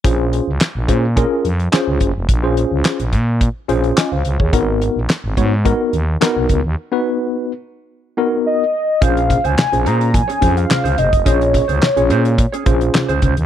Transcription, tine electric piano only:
\new Staff \with { instrumentName = "Tine electric piano" } { \time 4/4 \key bes \minor \tempo 4 = 107 << { r1 | r2. <ees'' aes''>16 <c'' f''>8 <aes' des''>16~ | <aes' des''>16 r2. r8. | r1 |
r1 | r1 | } \\ { <des' f' aes' c''>8. r8. <des' f' aes' c''>16 r16 <des' f' aes' bes'>8 r8 <des' f' aes' c''>8. r16 | r16 <des' f' aes' c''>4 r4 r16 <des' f' aes' c''>8. r8. | <ces' ees' ges' bes'>8. r8. <ces' ees' ges' des''>16 r16 <ces' ees' ges' bes'>8 r8 <ces' ees' ges' bes'>8. r16 | r16 <ces' ees' ges' ces''>4 r4 r16 <ces' ees' ges' bes'>8. r8. |
<des' f' aes' c''>8. r8 <des' f' aes' c''>8. r8 <des' f' aes' c''>8. r8. | <des' f' aes' ees''>8. r8 <des' f' aes' des''>8. r8 <des' f' aes' c''>8. r8. | } >> }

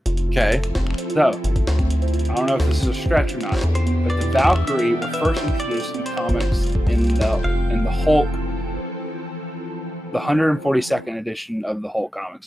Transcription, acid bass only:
\new Staff \with { instrumentName = "Acid bass" } { \clef bass \time 4/4 \key f \lydian \tempo 4 = 130 f,,4. f,,8 r4 g,,8 d,8~ | d,4 r8 d,8 r4. r16 e,16~ | e,4. e,8 r2 | r4. g,,8 f,,8. c,4 d,,16 |
f,,2. r4 | r1 | }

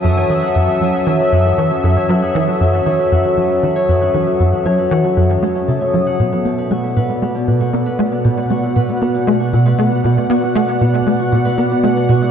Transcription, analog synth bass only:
\new Staff \with { instrumentName = "Analog synth bass" } { \clef bass \time 4/4 \key fis \dorian \tempo 4 = 117 fis,8 e16 r16 fis,16 r16 fis16 r16 e16 r16 fis,8 e16 r16 fis,16 r16 | fis16 r16 e16 r16 fis,8 e16 r16 fis,16 r16 fis16 r16 e16 r16 fis,8 | e16 r16 fis,16 r16 fis16 r16 e16 r16 fis,8 a8 cis16 r16 fis8 | \key b \dorian b,16 r16 b16 r16 a16 r16 b,8 a16 r16 b,16 r16 b16 r16 a16 r16 |
b,8 a16 r16 b,16 r16 b16 r16 a16 r16 b,8 a16 r16 b,16 r16 | b16 r16 a16 r16 b,8 a16 r16 b,16 r16 b16 r16 a16 r16 b,8 | }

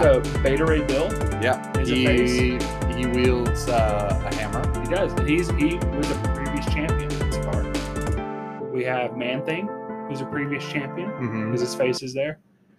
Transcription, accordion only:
<<
  \new Staff \with { instrumentName = "Accordion" } { \time 4/4 \key a \minor \tempo 4 = 140 << { a'1 | a'1 | f'1 | a'1~ |
a'1 | a'1 | f'1 | } \\ { d'1 | c'1~ | c'1~ | c'1 |
d'1 | c'1 | c'1 | } >> }
  \new Staff \with { instrumentName = "Accordion" } { \clef bass \time 4/4 \key a \minor g1 | e1 | d1 | e1 |
g1 | e1 | d1 | }
>>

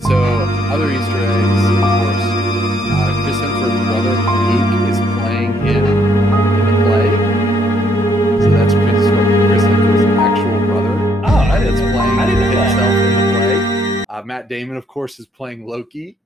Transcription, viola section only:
\new Staff \with { instrumentName = "Viola section" } { \time 4/4 \key g \phrygian \tempo 4 = 85 <bes f'>1 | <bes f'>1 | <bes aes'>1 | <bes aes'>2.~ <bes aes'>8 r8 |
<bes g'>1 | }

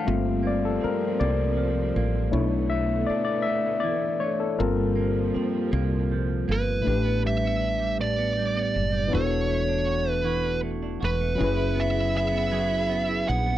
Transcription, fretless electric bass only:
\new Staff \with { instrumentName = "Fretless electric bass" } { \clef bass \time 6/8 \key g \lydian \tempo 4. = 53 g,,4 r8 c,4 a,,8 | b,,4 r2 | g,,4 r8 c,4 g,,8 | a,,2~ a,,8 fis,,8 |
e,,2~ e,,8 e,,8 | fis,,2~ fis,,8 ais,,8 | }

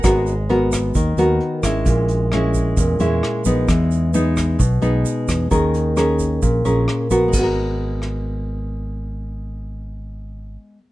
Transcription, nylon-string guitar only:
\new Staff \with { instrumentName = "Nylon-string guitar" } { \time 4/4 \key gis \minor \tempo 4 = 132 << { <b fis' ais'>8 r8 <b fis' ais'>4 r8 <b fis' ais'>4 <gis cis' e'>8~ | <gis cis' e'>4 <gis cis' e'>4. <gis cis' e'>4 <gis b dis'>8~ | <gis b dis'>4 <gis b dis'>4 r8 <gis b dis'>4. | <cis' gis' ais'>4 <cis' gis' ais'>4. <cis' gis' ais'>4 <b fis' ais'>8~ |
<b fis' ais'>4 r2. | r1 | } \\ { gis2 dis2 | ais,2 ais,2 | e2 b,2 | dis2 ais,2 |
<gis b fis' ais'>1~ | <gis b fis' ais'>1 | } >> }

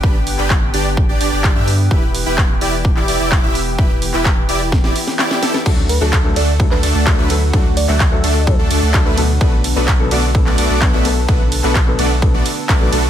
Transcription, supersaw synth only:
\new Staff \with { instrumentName = "Supersaw synth" } { \time 4/4 \key e \minor \tempo 4 = 128 <d' g' b'>16 r8 <d' g' b'>16 r8 <d' g' d''>16 r8 <d' g' d''>16 <d' g' d''>16 <d' g' d''>8 <d' g' e''>16 r8 | <e' g' b'>16 r8 <e' g' b'>16 r8 <e' g' d''>16 r8 <e' g' d''>16 <e' g' d''>16 <e' g' d''>8 <e' g' e''>16 r8 | <e' g' b'>16 r8 <e' g' b'>16 r8 <e' g' d''>16 r8 <e' g' d''>16 r8 <e' g' d''>8 <e' g' a'>16 r16 | <a d' fis'>16 r8 <a d' fis'>16 r8 <a d' a'>16 r8 <a d' a'>16 <a d' a'>16 <a d' a'>8 <a d' b'>16 r8 |
<a d' fis'>16 r8 <a d' fis'>16 r8 <a d' a'>16 r8 <a d' a'>16 <a d' a'>16 <a d' a'>8 <a d' b'>16 r8 | <a b d' fis' b'>16 r8 <a b d' fis' b'>16 r8 <a b d' fis' d''>16 r8 <a b d' fis' d''>16 <a b d' fis' d''>16 <a b d' fis' d''>8 <a b d' fis' e''>16 r8 | <a b d' fis' b'>16 r8 <a b d' fis' b'>16 r8 <a b d' fis' d''>16 r8 <a b d' fis' d''>16 r8 <a b d' fis' d''>8 <a b d' fis' a'>16 r16 | }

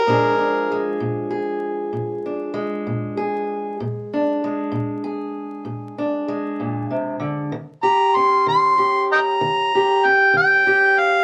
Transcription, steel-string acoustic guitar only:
\new Staff \with { instrumentName = "Steel-string acoustic guitar" } { \clef bass \time 12/8 \key bes \mixolydian \tempo 4. = 64 << { <f aes d' aes'>8 d'8 aes4 aes'4. d'8 aes4 aes'4 | r8 d'8 aes4 aes'4. d'8 aes2 | r8 g'8 des'4 g'4. g'8 des'4 g'4 | } \\ { bes,4 r8 bes,4 r8 bes,4 r8 bes,4 r8 | bes,4 r8 bes,4 r8 bes,4 r8 bes,8 c8 d8 | ees4 r8 ees4 r8 ees4 r8 ees4 r8 | } >> }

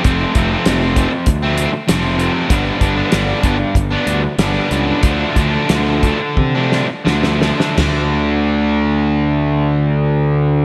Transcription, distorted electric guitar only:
\new Staff \with { instrumentName = "Distorted electric guitar" } { \time 4/4 \key d \dorian \tempo 4 = 92 <f, c f a c'>8 <c f a c'>16 <f a c'>16 <f, c f a c'>8 <c f a c'>8. <f a c'>8. <f, c f a c'>8 <c f a c'>16 <f a c'>16 | <g, d g b d'>8 <d g b d'>16 <g b d'>16 <g, d g b d'>8 <d g b d'>8. <g b d'>8. <g, d g b d'>8 <d g b d'>16 <g b d'>16 | <d f a d'>8 <d f a d'>16 <f a d'>16 <d f a d'>8 <d f a d'>8. <f a d'>8. <d f a d'>8 <d f a d'>16 <f a d'>16 | <d a d'>1 | }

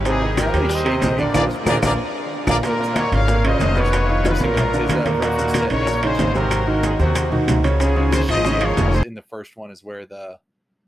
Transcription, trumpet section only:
\new Staff \with { instrumentName = "Trumpet section" } { \time 4/4 \key des \major \tempo 4 = 186 <ees' aes'>4 <g' bes'>4 <c'' ees''>4. <bes' d''>8 | <aes' bes' d''>8 r8 <aes' bes' d''>8 <aes' bes' d''>8 r4. <aes' bes' d''>8 | <f' bes'>4 <bes' des''>8 <des'' f''>4 <c'' ees''>4 <ces'' des''>8~ | <ces'' des''>4 <eis' b'>8 <eis' ais'>2 r8 |
<ees' ges'>4 <ges' bes'>8 <bes' des''>4 <aes' c''>4 <ges' bes'>8~ | <ges' bes'>4 <ees' aes'>8 <ees' ges'>4 r4. | <f' aes'>4 <aes' c''>8 <c'' ees''>4 <bes' des''>4 <aes' c''>8 | }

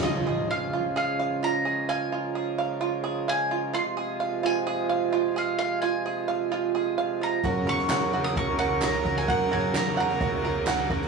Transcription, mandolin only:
\new Staff \with { instrumentName = "Mandolin" } { \time 4/4 \key des \major \tempo 4 = 130 ees''4 f''4 f''4 bes''4 | aes''2. aes''4 | c'''4 r8 aes''2 f''8 | f''8 aes''4 r2 bes''8~ |
bes''8 des'''4~ des'''16 ees'''16 des'''8 des'''8 bes''8. aes''16 | ges''8 aes''8 bes''8 bes''2 r8 | }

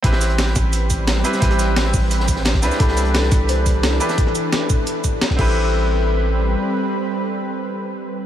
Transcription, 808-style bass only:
\new Staff \with { instrumentName = "808-style bass" } { \clef bass \time 4/4 \key a \minor \tempo 4 = 174 a,,4. a,,2 r8 | a,,4. a,,2 c,8 | c,4. c,2 r8 | r2. r8 a,,8~ |
a,,2. r4 | r1 | }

